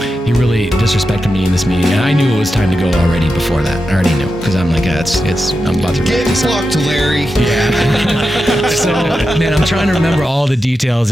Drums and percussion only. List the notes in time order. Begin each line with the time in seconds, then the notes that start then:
0.35 kick, ride
0.72 kick, ride
1.09 ride
1.46 ride
1.83 snare, ride
2.20 ride
2.56 kick, ride
2.93 kick, ride
3.30 ride
3.66 ride
4.04 snare, ride
4.41 snare, ride
4.77 kick, ride
5.14 kick, ride
5.51 ride
5.88 ride
6.25 snare, ride
6.62 ride
6.98 kick, ride
7.35 kick, ride
7.72 ride
8.09 ride
8.47 snare, ride
8.85 ride
9.20 kick, ride
9.57 kick, ride
9.93 ride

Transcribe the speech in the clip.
he really disrespected me in this meeting, and I knew it was time to go already. Before that, I already knew because I'm like, yeah, it's it's I'm about to wrap Get this up. fucked, Larry. Yeah. so man, I'm trying to remember all the details.